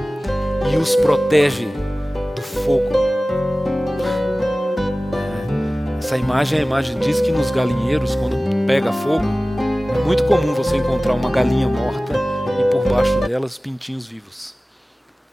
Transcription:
Already playing: C3 D#4 F4 G#4
0.24 G1 G3
0.28 C5
0.61 C4 D4 G4
0.65 B4
0.73 C5
0.79 B4
0.98 G1 G3
1.05 C5
1.33 D4 G4 B4 D#5
1.40 D5
1.75 G1 D3
2.14 D4 G4 B4
2.37 G#4
2.52 G1 G3 B4
2.90 D4 G4 C5 D5
3.29 F#1 F#3
3.65 C4 D4 F#4
3.87 G4
3.99 C5
4.03 A1 F#3 B4
4.39 D4 F#4 C5
4.77 G1 G3 B4
5.13 F4 G4 B4 D5
5.48 D2 D3
5.86 F4 G4 B4
6.04 C5
6.22 C2 C3
6.58 D#2 C4 D#4 G4
6.96 D2 G3
7.01 B4
7.33 C2 C4 D#4 G4
7.39 C5
7.70 C2 C3
8.09 C4 D#4 G4
8.31 G4
8.44 G2 G3
8.82 C4 D#4 G4
8.87 F4
9.18 G#1 G#3
9.23 G4
9.57 C4 G#4 G5
9.89 C5
9.93 C2 D#3 B4
10.31 G4 G#4 C5
10.41 C5
10.48 C5
10.56 C5
10.64 F1 F3 C5
10.71 C5
10.78 C5
10.84 C5
10.92 C5
10.99 D#4 C5
11.03 G#3 F4 C5
11.23 G4
11.37 C2 C3
11.73 D#4 F4 G#4
12.10 G1 G3 C5
12.46 C4 D4 G4 B4
12.85 G1 G3 C5
12.93 B4
12.98 C5
13.22 D4 G4 B4 D5

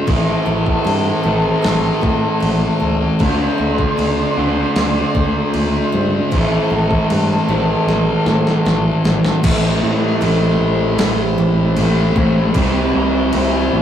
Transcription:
Already playing: A3 C4
0.07 A1 A2 E3 A3 C4 E4 C5 A5, kick, crash
0.46 A1 A3
0.66 kick
0.84 G2 C4, crash
1.23 A1 A3 C4 E4 G4
1.28 A2 E3
1.62 A1 C4, snare, crash
2.01 A2 A3, kick
2.40 A1 E3, crash
2.80 C#2 C4
3.19 D2 D3 A3 C4 D4 F#4 D5 C6, kick, crash
3.58 D2 A3
3.78 kick
3.97 D2 C4, crash
4.37 D2 D3 A3 C4 D4 F#4
4.76 D2 C4, snare, crash
5.15 D2 A3, kick
5.53 D2 A3, crash
5.92 G2 C4
6.31 A1 A2 E3 A3 C4 C5 A5, kick, crash
6.36 E4
6.70 A1 A3
6.91 kick
7.10 G2 C4, crash
7.48 A1 A2 E3 A3 C4 E4 G4, snare
7.87 A1 C4, snare
8.26 A2 A3, snare
8.47 snare
8.66 A1 E3, snare
9.04 A1 C4, snare
9.25 snare
9.43 A1 A2 E3 A3 C4 E4 G4 C5 B5, kick, crash
9.83 A2
10.21 A1 A2 E3 A3 C4, crash
10.61 A1
10.99 A1 E3, snare, crash
11.38 A1 C4
11.77 A1 A2 E3 A3 G4, crash
12.15 A1 A2 E3 A3 C4, kick
12.54 C2 C3 E3 G3 C4 E4, kick, crash
12.95 C2
13.33 C2 C3 G3 C4 E4, crash
13.73 A1

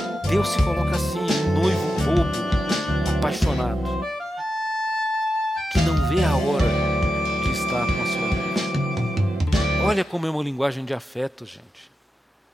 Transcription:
Already playing: F3 A3 B3 F5
0.08 muted clean electric guitar stroke
0.23 G1 F3 A3 B3 D5, muted clean electric guitar stroke, closed hi-hat
0.42 D4 F4 B4
0.58 D2 D3 A3 C4 F#4, kick, closed hi-hat
0.76 D2 E3 F#3 C4, muted clean electric guitar stroke
0.93 C5, muted clean electric guitar stroke, closed hi-hat
1.15 A4
1.27 E3 F#3 C4, muted clean electric guitar stroke, snare, closed hi-hat
1.46 F#2
1.62 D3 E3 F#3 A3 C4 F#4, open hi-hat
1.80 muted clean electric guitar stroke
1.96 D2 D3 A3 C4 F#4, closed hi-hat
2.00 D4
2.16 muted clean electric guitar stroke, kick
2.32 muted clean electric guitar stroke, closed hi-hat
2.52 kick
2.68 D3 A3 C4 F#4, snare, closed hi-hat
2.88 D2 E3 F#3 C4, muted clean electric guitar stroke
3.05 D2, muted clean electric guitar stroke, closed hi-hat
3.24 A3 C4 F#4
3.41 D2 D3 E3 F#3 A3 C4 F#4, kick, closed hi-hat, crash
3.61 C2, muted clean electric guitar stroke
3.82 C5
4.02 D5
4.20 F5
4.39 A5
5.58 G5
5.75 D#2 D#3 G3 C#4 F4 D#5 F5, kick, snare, closed hi-hat
5.96 muted clean electric guitar stroke, kick
6.16 D#2 C#3 F3 G3 D5, muted clean electric guitar stroke, open hi-hat
6.38 G3 C#4 F4
6.54 D3
6.59 D2 E3 F#3 A3 C4 D5 D6, kick, crash
6.66 C4
6.71 F#4
7.02 kick, crash
7.25 crash
7.46 kick, crash
7.68 crash
7.89 kick, crash
8.11 crash
8.32 kick, crash
8.56 snare
8.75 high tom
8.97 mid tom
9.17 mid tom
9.40 floor tom
9.47 D3
9.52 D2 E3 F#3 A3 C4 D5 D6, kick, snare, crash
9.59 C4
9.64 F#4

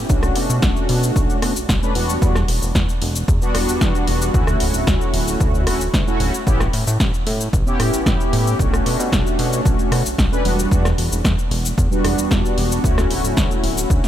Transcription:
0.08 B1 A3 C#4 D4 F#4, kick, shaker
0.23 cross-stick, shaker
0.36 B2, open hi-hat
0.50 B2, shaker
0.62 B1, kick, snare, shaker
0.77 shaker
0.89 B2, open hi-hat
1.03 shaker
1.16 B1, kick, shaker
1.30 shaker
1.42 B2, cross-stick, open hi-hat
1.56 B1, shaker
1.69 B1, kick, snare, shaker
1.82 A3 C#4 D4 B4, shaker
1.95 E1 G3 B3 D4 F#4, open hi-hat
2.09 shaker
2.21 E2 G3 B3 D4 F#4, kick, shaker
2.35 cross-stick, snare, shaker
2.48 E1, open hi-hat
2.62 E1, shaker
2.75 E2, kick, snare, shaker
2.89 shaker
3.02 E1, open hi-hat
3.16 shaker
3.28 E2, kick, shaker
3.41 G3 B3 D4 F#4, shaker
3.55 E1, cross-stick, open hi-hat
3.69 E2, shaker
3.81 E2, kick, snare, shaker
3.95 shaker
4.07 E1, open hi-hat
4.22 shaker
4.33 D2 A3 C#4 E4 F#4, kick, shaker
4.47 cross-stick, shaker
4.60 D1, open hi-hat
4.74 D1, shaker
4.87 D2, kick, snare, shaker
5.01 shaker
5.14 D1, open hi-hat
5.28 shaker
5.40 D2, kick, shaker
5.55 shaker
5.66 D1 A3 C#4 E4 F#4, cross-stick, open hi-hat
5.81 shaker
5.94 D2, kick, snare, shaker
6.07 A3 C#4 E4 F#4, shaker
6.20 D1 A3 C#4 E4 F#4, open hi-hat
6.34 shaker
6.46 A1 B3 C#4 E4 G4, kick, shaker
6.60 cross-stick, snare, shaker
6.73 A2, open hi-hat
6.87 A2, shaker
7.00 A1, kick, snare, shaker
7.14 shaker
7.27 A2, open hi-hat
7.41 shaker
7.53 A1, kick, shaker
7.66 B3 C#4 E4 G4, shaker
7.80 A2, cross-stick, open hi-hat
7.94 A1, shaker
8.06 A1, kick, snare, shaker
8.21 shaker
8.33 A2, open hi-hat
8.47 shaker
8.59 B1 A3 C#4 D4 F#4, kick, shaker
8.74 cross-stick, shaker
8.86 B2, open hi-hat
8.99 B2, shaker
9.12 B1, kick, snare, shaker
9.27 shaker
9.39 B2, open hi-hat
9.53 shaker
9.65 B1, kick, shaker
9.79 shaker
9.92 B2, cross-stick, open hi-hat
10.05 B1, shaker
10.18 B1, kick, snare, shaker
10.32 A3 C#4 D4 B4, shaker
10.45 E1 G3 B3 D4 F#4, open hi-hat
10.59 shaker
10.71 E2 G3 B3 D4 F#4, kick, shaker
10.85 cross-stick, snare, shaker
10.98 E1, open hi-hat
11.11 E1, shaker
11.24 E2, kick, snare, shaker
11.39 shaker
11.51 E1, open hi-hat
11.65 shaker
11.78 E2, kick, shaker
11.90 G3 B3 D4 F#4, shaker
12.04 E1, cross-stick, open hi-hat
12.18 E2, shaker
12.31 E2, kick, snare, shaker
12.45 shaker
12.58 E1, open hi-hat
12.72 shaker
12.83 D2 A3 C#4 E4 F#4, kick, shaker
12.98 cross-stick, snare, shaker
13.10 D1, open hi-hat
13.24 D1, shaker
13.37 D2, kick, snare, shaker
13.51 shaker
13.64 D1, open hi-hat
13.78 shaker
13.90 D2, kick, shaker
14.04 snare, shaker

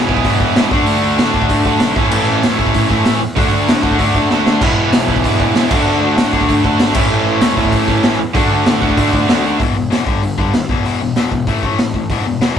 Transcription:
Already playing: B1 E2 B2 E3
0.08 E3 G#3 B3 E4 G#4, kick
0.17 kick
0.24 E1 E2 B2 E3, kick, open hi-hat
0.40 E1, kick
0.55 E1 E3 G#3 B3 E4 G#4, snare, open hi-hat
0.71 D2 D3 A3 D4 F#4 A4, kick
0.86 D2, open hi-hat
1.03 D2
1.18 A2 D3 A3 D4 F#4 A4, snare, open hi-hat
1.34 D3 A3 D4, kick
1.42 kick
1.49 D2, kick, open hi-hat
1.65 D2 D3 A3 D4 F#4 A4, kick
1.80 B1, snare, open hi-hat
1.96 A1 A2 E3 A3 C#4 E4 A4, kick
2.11 A1, crash
2.28 A1
2.43 E2 A2 E3 A3 C#4 E4 A4, snare, open hi-hat
2.59 A2 E3 A3, kick
2.67 kick
2.74 A1, kick, open hi-hat
2.89 A1 A2 E3 A3 C#4 E4 A4, kick
3.05 A1, snare, open hi-hat
3.21 E2
3.36 D2 D3 A3 D4 F#4 A4, kick, open hi-hat
3.52 D2
3.68 A2, snare, open hi-hat
3.82 D3 A3 D4 F#4 A4, kick
3.91 kick
3.99 D2 D3 A3 D4, kick, open hi-hat
4.15 D2, kick
4.30 D2 D3 A3 D4 F#4 A4, snare
4.46 D2, snare
4.61 E1 E2 B2 E3 G#3 B3 E4, kick, crash
4.77 E1
4.93 B1, snare, open hi-hat
5.08 E3 G#3 B3 E4, kick
5.16 kick
5.24 E1 E2 B2 E3, kick, open hi-hat
5.40 E1, kick
5.55 E1 E3 G#3 B3 E4, snare, open hi-hat
5.70 D2 D3 A3 D4 F#4, kick, crash
5.87 D2
6.03 D2
6.17 A2 D3 A3 D4 F#4, snare, open hi-hat
6.33 D3 A3 D4, kick
6.41 kick
6.49 D2, kick, open hi-hat
6.64 D2 D3 A3 D4 F#4, kick
6.79 G#1, snare, open hi-hat
6.94 A1 A2 E3 A3 C#4 E4, kick, crash
7.11 A1
7.26 A1
7.41 E2 A2 E3 A3 C#4 E4, snare, open hi-hat
7.57 A2 E3 A3, kick
7.65 kick
7.72 A1, kick, open hi-hat
7.88 A1 A2 E3 A3 C#4 E4, kick
8.03 A1, snare, open hi-hat
8.20 E2
8.34 D2 D3 A3 D4 F#4, kick, open hi-hat
8.50 D2
8.66 A2, snare, open hi-hat
8.81 D3 A3 D4 F#4, kick
8.90 kick
8.97 D2 D3 A3 D4, kick, open hi-hat
9.13 D2, kick
9.28 D2 D3 A3 D4 F#4, snare, open hi-hat
9.44 D#2
9.60 E1 E2 B2 E3, kick, open hi-hat
9.75 E1 E2 B2
9.90 E1 E2 B2 E3, snare, open hi-hat
10.06 G1 G2 D3 G3, kick
10.22 G1 G2 D3, open hi-hat
10.38 G1 G2 D3 G3, kick
10.53 D#2 G2 D3, snare, open hi-hat
10.69 E1 E2 B2 E3, kick
10.84 E1 E2 B2 E3, open hi-hat
11.00 E1 E2 B2
11.16 E1 E2 B2 E3, snare, open hi-hat
11.31 E1 E2 B2, kick
11.47 A1 A2 E3 A3, kick, open hi-hat
11.63 A1 A2 E3 A3, kick
11.78 A1 A2 E3, snare, open hi-hat
11.94 A1 A2 E3, kick
12.10 E1 E2 B2 E3, kick, open hi-hat
12.26 E1 E2 B2
12.41 E1 E2 B2 E3, snare, open hi-hat

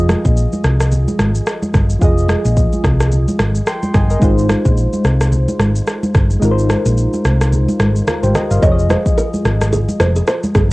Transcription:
Already playing: F1 F3 F4 G#4 D#5
0.09 cross-stick, high conga, shaker
0.25 A#1, kick, shaker
0.37 shaker
0.52 high conga, shaker
0.64 C2, cross-stick, shaker
0.80 cross-stick, shaker
0.92 low conga, shaker
1.08 high conga, shaker
1.19 G#1, cross-stick, high conga, shaker
1.35 shaker
1.47 cross-stick, shaker
1.63 high conga, shaker
1.74 G1, kick, cross-stick, low conga, shaker
1.90 shaker
1.99 F1 F3 F4 G#4, kick, shaker
2.04 D#5
2.18 shaker
2.29 cross-stick, high conga, shaker
2.45 A#1, shaker
2.57 kick, shaker
2.73 high conga, shaker
2.84 C2, kick, cross-stick, shaker
3.00 cross-stick, shaker
3.12 low conga, shaker
3.28 high conga, shaker
3.39 G#1, cross-stick, high conga, shaker
3.55 shaker
3.67 G5 C6, cross-stick, shaker
3.83 high conga, shaker
3.94 G1 D#5 G#5, kick, cross-stick, low conga, shaker
4.10 A#4 D#5, shaker
4.20 G#1 G#3 D#4 F4, kick, shaker
4.24 C5
4.38 shaker
4.49 cross-stick, high conga, shaker
4.65 A#1, kick, shaker
4.77 shaker
4.93 high conga, shaker
5.05 C2, cross-stick, shaker
5.21 cross-stick, shaker
5.32 low conga, shaker
5.48 high conga, shaker
5.59 G#1, cross-stick, high conga, shaker
5.76 shaker
5.87 cross-stick, shaker
6.03 high conga, shaker
6.15 G1, kick, cross-stick, low conga, shaker
6.30 shaker
6.40 G#1 G#3 D#4 F4, shaker
6.45 A#4
6.51 C5
6.59 shaker
6.69 cross-stick, high conga, shaker
6.86 A#1, shaker
6.98 shaker
7.13 high conga, shaker
7.25 C2, cross-stick, shaker
7.41 cross-stick, shaker
7.52 low conga, shaker
7.68 high conga, shaker
7.79 G#1, cross-stick, high conga, shaker
7.96 shaker
8.07 F4 A#4, cross-stick, low conga, shaker
8.23 G#1 G4 C5, high conga, shaker
8.35 A#4 D#5, cross-stick, low conga, shaker
8.51 G1 C5 F5, shaker
8.60 F1 F3 F4 G#4 D#5, kick, shaker
8.65 C#5
8.71 D#5
8.79 shaker
8.89 C5, cross-stick, high conga, shaker
9.06 kick, shaker
9.18 A#4, shaker
9.34 high conga, shaker
9.45 G#1, cross-stick, shaker
9.61 cross-stick, high conga, shaker
9.73 G#4, low conga, shaker
9.89 high conga, shaker
10.00 F1 C5, cross-stick, high conga, shaker
10.16 G#4, shaker
10.27 C5, cross-stick, shaker
10.43 high conga, shaker
10.55 G1 G#4, kick, cross-stick, low conga, shaker

